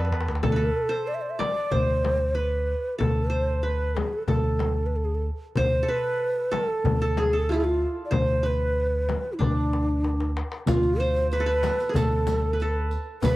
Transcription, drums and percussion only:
0.05 darbuka ka medium
0.12 darbuka tek medium
0.21 darbuka ka medium
0.28 darbuka tek medium
0.35 darbuka ka medium
0.43 frame drum medium
0.43 darbuka dum medium
0.92 darbuka ka soft
1.09 darbuka ka soft
1.40 darbuka tek medium
1.40 frame drum medium
1.72 frame drum medium
1.72 darbuka dum medium
1.90 darbuka ka soft
2.05 darbuka tek medium
2.05 frame drum medium
3.00 frame drum medium
3.00 darbuka dum medium
3.49 darbuka ka soft
3.66 darbuka ka soft
3.97 darbuka tek medium
3.97 frame drum medium
4.28 frame drum medium
4.28 darbuka dum medium
4.45 darbuka ka soft
4.59 darbuka tek medium
4.59 frame drum medium
5.56 darbuka dum medium
5.56 frame drum medium
6.04 darbuka ka soft
6.20 darbuka ka soft
6.53 darbuka tek medium
6.53 frame drum medium
6.85 darbuka dum medium
6.85 frame drum medium
7.01 darbuka ka soft
7.17 darbuka tek medium
7.17 frame drum medium
8.12 darbuka dum medium
8.12 frame drum medium
8.46 darbuka ka soft
8.62 darbuka ka soft
9.09 darbuka tek medium
9.09 frame drum medium
9.26 darbuka ka soft
9.40 frame drum medium
9.40 darbuka dum medium
9.73 darbuka tek medium
10.04 darbuka tek soft
10.20 darbuka ka medium
10.37 darbuka tek medium
10.52 darbuka ka medium
10.67 riq medium
10.67 frame drum medium
10.67 darbuka dum medium
10.83 riq soft
10.83 darbuka ka soft
11.00 riq soft
11.16 riq soft
11.31 riq soft
11.31 darbuka ka soft
11.63 riq soft
11.63 darbuka tek medium
11.63 frame drum medium
11.80 riq soft
11.80 darbuka ka soft
11.95 riq medium
11.95 darbuka dum medium
11.95 frame drum medium
12.27 riq soft
12.27 frame drum medium
12.60 riq soft
12.60 darbuka ka soft
12.91 riq soft
13.22 riq medium
13.22 frame drum medium
13.22 darbuka dum medium

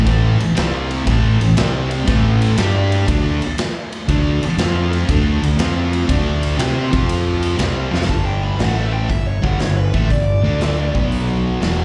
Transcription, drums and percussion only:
0.06 kick loud
0.06 ride medium
0.40 ride medium
0.57 snare loud
0.57 ride medium
0.91 ride medium
1.07 kick loud
1.07 ride loud
1.41 ride medium
1.57 snare loud
1.57 ride medium
1.91 ride medium
2.07 kick loud
2.07 ride loud
2.42 ride medium
2.58 snare loud
2.58 ride loud
2.92 ride medium
3.08 kick loud
3.08 ride loud
3.42 ride medium
3.58 snare loud
3.58 ride medium
3.92 ride medium
4.09 kick loud
4.09 ride medium
4.43 ride medium
4.58 snare loud
4.58 ride medium
4.93 ride medium
5.09 kick loud
5.09 ride medium
5.43 ride medium
5.59 snare loud
5.59 ride medium
5.93 ride medium
6.09 kick loud
6.09 ride medium
6.43 ride medium
6.59 snare loud
6.59 ride loud
6.93 kick loud
6.93 ride medium
7.09 ride medium
7.42 ride medium
7.59 snare loud
7.59 ride medium
7.94 snare medium
8.02 snare medium
8.09 kick medium
8.09 open hi-hat soft
8.59 snare loud
8.59 open hi-hat soft
9.10 kick medium
9.10 open hi-hat soft
9.44 kick loud
9.60 snare loud
9.60 open hi-hat soft
9.94 kick loud
10.10 kick medium
10.10 open hi-hat soft
10.61 snare loud
10.61 open hi-hat soft
10.95 kick loud
11.12 open hi-hat soft
11.62 snare loud
11.62 open hi-hat soft

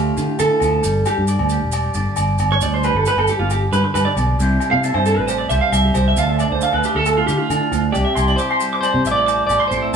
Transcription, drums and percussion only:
0.17 maracas medium
0.39 low agogo medium
0.39 maracas loud
0.60 low agogo medium
0.60 maracas medium
0.84 maracas loud
1.06 low agogo medium
1.06 maracas medium
1.28 maracas medium
1.39 low agogo medium
1.49 maracas medium
1.72 low agogo medium
1.72 maracas medium
1.94 maracas medium
2.16 low agogo medium
2.16 maracas loud
2.38 low agogo medium
2.38 maracas medium
2.61 maracas loud
2.83 low agogo medium
2.83 maracas medium
3.05 maracas medium
3.18 low agogo medium
3.27 maracas medium
3.50 low agogo medium
3.50 maracas medium
3.73 maracas medium
3.95 low agogo medium
3.95 maracas loud
4.17 low agogo medium
4.17 maracas medium
4.40 maracas medium
4.60 low agogo medium
4.60 maracas medium
4.84 maracas medium
4.94 low agogo medium
5.06 maracas medium
5.28 low agogo medium
5.28 maracas medium
5.50 maracas medium
5.72 low agogo medium
5.72 maracas loud
5.94 low agogo medium
5.94 maracas medium
6.17 maracas loud
6.39 low agogo medium
6.39 maracas medium
6.61 maracas medium
6.73 low agogo medium
6.84 maracas medium
7.06 low agogo medium
7.06 maracas medium
7.28 maracas medium
7.50 low agogo medium
7.50 maracas loud
7.72 low agogo medium
7.72 maracas medium
7.95 maracas medium
8.16 low agogo medium
8.16 maracas medium
8.28 maracas soft
8.38 maracas medium
8.51 low agogo medium
8.60 maracas medium
8.83 low agogo medium
8.83 maracas medium
9.05 maracas medium
9.28 low agogo medium
9.28 maracas medium
9.49 low agogo medium
9.49 maracas medium
9.71 maracas medium

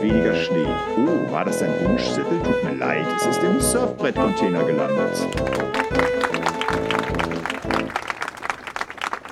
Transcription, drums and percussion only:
0.09 kick loud
0.20 snare soft
0.30 snare soft
0.39 snare soft
0.47 snare soft
0.65 kick medium
0.76 snare soft
0.87 snare soft
1.05 snare soft
1.27 snare soft
1.46 snare soft
1.56 snare soft
1.67 snare soft
1.77 snare soft
1.85 kick medium
2.05 snare soft
2.23 snare soft
2.31 snare soft
2.40 kick medium
2.51 snare soft
2.61 snare soft
2.80 snare soft
3.02 snare soft
3.20 snare soft
3.31 snare soft
3.43 snare soft
3.51 snare soft
3.60 kick loud
3.70 snare soft
3.80 snare soft
3.97 snare soft
4.06 snare soft
4.15 kick medium
4.26 snare soft
4.37 snare soft
4.55 snare soft
4.76 snare soft
4.95 snare soft
5.05 snare soft
5.16 snare soft
5.25 snare soft
5.35 kick loud
5.44 snare soft
5.55 snare soft
5.73 snare soft
5.82 snare soft
5.91 kick medium
6.03 snare soft
6.14 snare soft
6.23 snare soft
6.31 snare soft
6.52 snare soft
6.70 kick medium
6.70 snare soft
6.81 snare soft
6.92 snare soft
7.00 snare soft
7.10 kick medium
7.20 snare soft
7.31 snare soft
7.39 snare soft
7.48 snare soft
7.64 kick medium

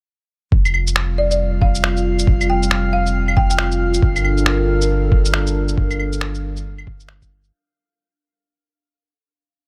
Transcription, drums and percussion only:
0.52 kick loud
0.65 claves medium
0.65 shaker soft
0.74 claves medium
0.87 shaker medium
0.96 finger snap loud
1.31 shaker medium
1.62 kick loud
1.75 shaker medium
1.84 finger snap loud
1.97 shaker soft
2.19 shaker medium
2.27 kick loud
2.41 claves medium
2.41 shaker soft
2.63 shaker medium
2.71 finger snap loud
3.06 shaker medium
3.28 claves medium
3.37 kick loud
3.50 shaker medium
3.59 finger snap loud
3.72 shaker soft
3.94 shaker medium
4.03 kick loud
4.16 claves medium
4.16 shaker soft
4.24 claves medium
4.37 shaker medium
4.46 finger snap loud
4.81 shaker medium
5.12 kick loud
5.25 shaker medium
5.34 finger snap loud
5.47 shaker soft
5.68 shaker medium
5.78 kick loud
5.91 claves medium
5.91 shaker soft
6.00 claves medium
6.13 shaker medium
6.21 finger snap loud
6.35 shaker soft
6.57 shaker medium
6.78 claves medium
6.87 kick loud
7.00 shaker medium
7.09 finger snap loud
7.22 kick medium
7.22 shaker soft
7.44 shaker medium

